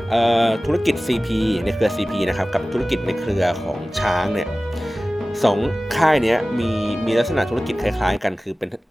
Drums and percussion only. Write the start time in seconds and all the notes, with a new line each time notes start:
0.20 darbuka tek
0.42 darbuka tek
0.63 darbuka dum
0.91 darbuka tek
1.13 darbuka tek
1.27 darbuka tek
1.62 darbuka dum
1.74 darbuka tek
1.86 darbuka tek
2.07 darbuka tek
2.28 darbuka dum
2.42 darbuka tek
2.56 darbuka tek
2.68 darbuka tek
2.78 darbuka tek
2.92 darbuka tek
3.06 darbuka tek
3.17 darbuka tek
3.28 darbuka dum
3.41 darbuka tek
3.54 darbuka tek
3.66 darbuka tek
3.75 darbuka tek
3.96 darbuka dum
4.24 darbuka tek
4.46 darbuka tek
4.59 darbuka tek
4.73 darbuka tek
4.95 darbuka dum
5.09 darbuka tek
5.21 darbuka tek
5.42 darbuka tek
5.61 darbuka dum
5.90 darbuka tek
6.11 darbuka tek
6.25 darbuka tek
6.39 darbuka tek
6.60 darbuka dum
6.74 darbuka tek
6.85 darbuka tek
7.06 darbuka tek
7.27 darbuka dum
7.56 darbuka tek
7.79 darbuka tek
7.93 darbuka tek
8.07 darbuka tek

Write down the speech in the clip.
ธุรกิจ CP ในเครือ CP นะครับ กับธุรกิจในเครือของช้างเนี่ย สองค่ายนี้มีมีลักษณะธุรกิจคล้าย ๆ กัน คือเป็น